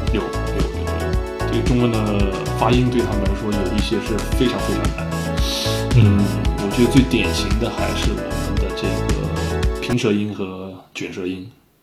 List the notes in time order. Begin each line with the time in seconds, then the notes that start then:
Already playing: A3 C#4 E4 C#5 E5 E6
0.07 A4 C#6, kick, closed hi-hat
0.20 A3 C#4 E4 C#5, closed hi-hat
0.33 A1 A3 C#4 E4 C#5, closed hi-hat
0.47 A1 A4, closed hi-hat
0.60 kick, snare, closed hi-hat
0.74 E2, closed hi-hat
0.87 E2 A3 C#4 E4 C#5, closed hi-hat
1.00 E2 F#4, closed hi-hat
1.13 kick, closed hi-hat
1.26 closed hi-hat
1.40 A1 A3 C#4 E4 F#4 C#5, closed hi-hat
1.53 A1, closed hi-hat
1.66 kick, snare, closed hi-hat
1.80 E4, closed hi-hat
1.93 A1 B3 D4 F#4 C#5, closed hi-hat
2.06 A1, closed hi-hat
2.20 F#4 B4 F#5, kick, closed hi-hat
2.32 B3 D4 F#4 C#5, snare, closed hi-hat
2.46 B1 B3 D4 F#4 C#5, closed hi-hat
2.59 B1 F#4, closed hi-hat
2.73 kick, snare, closed hi-hat
2.86 B1, closed hi-hat
2.99 F#1 G#3 B3 E4 B4, closed hi-hat
3.12 B1 D4, kick, closed hi-hat
3.25 E5 G#5 E6, kick, closed hi-hat
3.39 closed hi-hat
3.52 E1 G#3 B3 C#4 E4 B4, closed hi-hat
3.66 D1, closed hi-hat
3.78 kick, snare, clap, closed hi-hat
3.92 B3, closed hi-hat
4.06 E1 A3 C#4 E4 C#5, closed hi-hat
4.19 E1, clap, closed hi-hat
4.32 C#4 E4 C#5 E5 A5 E6, kick, closed hi-hat, crash
4.45 A3 C#4 E4 C#5, closed hi-hat
4.58 A1 A3 C#4 E4 C#5, open hi-hat
4.72 A1 C#4 E4, closed hi-hat
4.85 kick, snare, clap, closed hi-hat
4.98 E2, closed hi-hat
5.11 E2 A3 C#4 E4 C#5, open hi-hat
5.25 E2 A3 C#4, closed hi-hat
5.38 kick, clap, closed hi-hat
5.52 closed hi-hat
5.65 A1 A3 C#4 E4 C#5, open hi-hat
5.78 A1, closed hi-hat
5.91 kick, snare, clap, closed hi-hat
6.05 G#3 B3, closed hi-hat
6.18 A1 G#3 B3 E4 B4, open hi-hat
6.31 A1, closed hi-hat
6.45 E4 G#4 B4 G#5, kick, closed hi-hat
6.58 G#3 B3 E4 B4, snare, closed hi-hat
6.71 E1 G#3 B3 E4 B4, open hi-hat
6.84 E1 E4 G#4, closed hi-hat
6.97 kick, snare, clap, closed hi-hat
7.11 E1, closed hi-hat
7.24 E2 G#3 B3 E4 B4, open hi-hat
7.37 E1 G#3 E4, closed hi-hat
7.51 kick, clap, closed hi-hat
7.64 closed hi-hat
7.77 E1 G#3 B3 E4 B4, open hi-hat
7.91 E1, closed hi-hat
8.03 kick, snare, clap, closed hi-hat
8.17 B3 D4, closed hi-hat
8.30 E1 A3 C#4 E4 C#5, open hi-hat
8.44 E1, closed hi-hat
8.57 C#4 A4 C#5 A5, kick, closed hi-hat
8.70 A3 C#4 E4 C#5, closed hi-hat
8.83 A1 A3 C#4 E4 C#5, open hi-hat
8.97 A1 C#4 A4, closed hi-hat
9.09 kick, snare, clap, closed hi-hat
9.23 E2, closed hi-hat
9.36 E2 A3 C#4 E4 C#5, open hi-hat
9.49 E2 A3 F#4, closed hi-hat
9.63 kick, clap, closed hi-hat
9.75 closed hi-hat
9.89 A1 A3 C#4 E4 F#4 C#5, open hi-hat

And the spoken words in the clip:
有有有有。这个中文的发音对他们来说有一些是非常非常难。嗯，我觉得最典型的还是我们的这个平舌音和卷舌音，